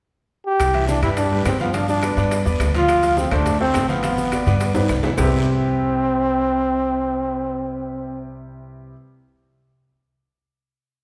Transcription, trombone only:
0.46 G4
0.88 D4
1.03 E4
1.17 D4
1.46 C4
1.60 B3
1.75 D4
1.89 D4
2.76 F4
3.18 C4
3.33 D4
3.61 C4
3.89 B3
5.18 C4

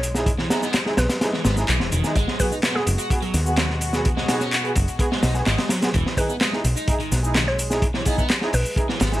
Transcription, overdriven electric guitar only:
0.39 E3
0.51 B3
0.63 B3
1.34 E3
1.45 B3
1.69 E3
1.92 D#3
2.16 G#3
2.40 F#3
2.52 D#4
2.63 B3
2.99 F#4
3.22 F#3
3.58 F#3
4.17 G#3
4.29 D#4
4.41 C#4
5.11 G#3
5.23 D#4
5.47 G#3
5.70 F#3
5.94 E3
6.18 D#3
6.30 B3
6.41 G#3
6.77 D#4
7.00 D#3
7.35 D#3
7.95 E3
8.06 B3
8.18 B3
8.89 E3
9.01 B3

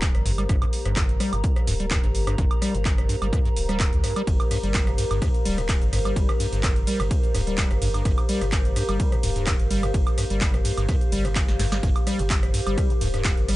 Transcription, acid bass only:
0.26 G2
0.38 G3
0.49 G2
0.62 G2
0.85 G2
0.97 G2
1.20 G3
1.33 F2
1.67 G2
1.80 G3
1.91 G2
2.03 G2
2.27 G2
2.38 G2
2.62 G3
2.74 F2
3.09 G2
3.22 G3
3.33 G2
3.45 G2
3.69 G3
3.80 G2
4.04 G2
4.16 G3
4.51 G2
4.63 G3
4.87 G2
4.98 G2
5.11 G2
5.22 G2
5.45 G3
5.58 F2
5.93 G2
6.05 G3
6.29 G2
6.40 G2
6.53 G2
6.64 G2
6.87 G3
7.00 F2
7.35 G2
7.47 G3
7.71 G2
7.82 G2
7.94 G2
8.05 G2
8.29 G3
8.41 F2
8.76 G2
8.89 G3
9.12 G2
9.23 G2
9.36 G2
9.47 G2
9.71 G3
9.83 F2
10.18 G2
10.31 G3
10.54 G2
10.65 G2
10.78 G2
10.89 G2
11.12 G3
11.25 F2
11.59 G2
11.72 G3
11.83 G2
12.07 G3
12.19 F2
12.54 G2
12.67 G3
12.90 G2
13.01 G2
13.14 G2
13.25 G2
13.48 G3

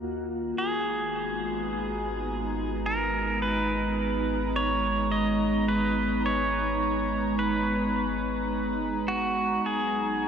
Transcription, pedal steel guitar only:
0.58 G#4
2.86 A#4
3.42 B4
4.56 C#5
5.12 D#5
5.68 B4
6.26 C#5
7.39 B4
9.08 F#4
9.66 G#4

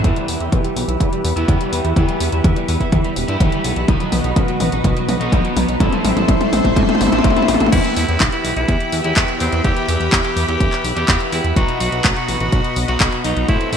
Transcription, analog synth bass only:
0.04 E2
0.28 E2
0.40 E2
0.52 B1
0.76 B1
0.88 B1
1.00 E2
1.24 E2
1.36 E2
1.48 E2
1.72 E2
1.85 E2
1.96 E2
2.20 E2
2.33 E2
2.44 E2
2.69 E2
2.80 E2
2.92 E2
3.16 E1
3.28 G2
3.40 B1
3.64 B1
3.77 B1
3.88 B1
4.13 B1
4.24 B1
4.36 A1
4.61 A1
4.73 A1
4.84 B1
5.08 B1
5.20 B1
5.32 B1
5.56 B1
5.68 B1
5.80 A1
6.05 A1
6.17 A1
6.28 A1
6.53 A1
6.64 A1
6.76 A2
7.01 G1
7.13 A1
7.24 A1
7.49 A1
7.61 A1
7.72 E2
7.97 E2
8.09 E2
8.20 B1
8.45 B1
8.57 B1
8.68 E2
8.93 E2
9.04 E2
9.16 E2
9.41 E2
9.53 E2
9.64 E2
9.88 E2
10.00 E2
10.12 E2
10.36 E2
10.48 E2
10.60 E1
10.84 B1
10.96 E2
11.08 E2
11.32 E2
11.44 E2
11.56 B1
11.80 B1
11.92 B1
12.04 A1
12.28 A1
12.40 A1
12.52 B1
12.76 B1
12.88 B1
13.00 B1
13.25 B1
13.37 B1
13.49 A1
13.73 A1

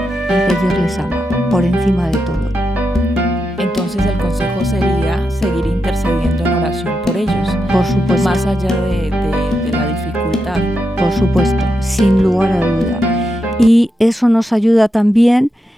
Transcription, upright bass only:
Already playing: G1
0.70 D2
1.10 D2
1.31 C2
2.34 G1
2.95 D2
3.98 G1
4.39 B1
4.60 C2
5.62 G1
6.24 D2
7.27 G1
7.68 B1
7.88 C2
8.91 G1
9.52 D2
10.55 G1
11.16 C2
12.19 G1
12.80 D2

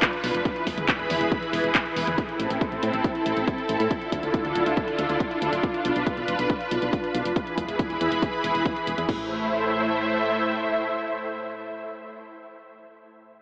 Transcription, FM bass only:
0.24 B1
0.34 F1
0.67 E1
0.78 E1
0.99 E1
1.10 E2
1.21 E1
1.53 E1
1.64 E1
1.96 E1
2.07 E2
2.40 A1
2.50 A1
2.72 A1
2.83 A2
2.94 A1
3.26 A1
3.37 A1
3.69 A1
3.80 A2
4.12 D2
4.23 D2
4.45 D2
4.56 D1
4.66 D2
4.99 D2
5.09 D2
5.42 D2
5.53 D1
5.85 B1
5.96 B1
6.17 B1
6.28 F1
6.39 B1
6.71 B1
6.82 B1
7.15 B1
7.25 F1
7.58 E1
7.69 E1
7.90 E1
8.01 E2
8.12 E1
8.44 E1
8.55 E1
8.87 E1
8.98 E2
9.09 A1

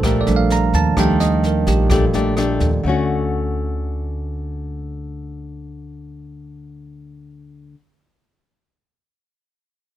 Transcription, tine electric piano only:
Already playing: F3 G3 A3 D4 A4 C5
0.06 A#4
0.21 D5
0.27 F3 G3 A3 D4
0.36 F5
0.52 A#5
0.75 A5
0.97 F3 G3 A3 D4 G5
1.20 D#5
1.46 A#4
1.68 G4
1.92 A4

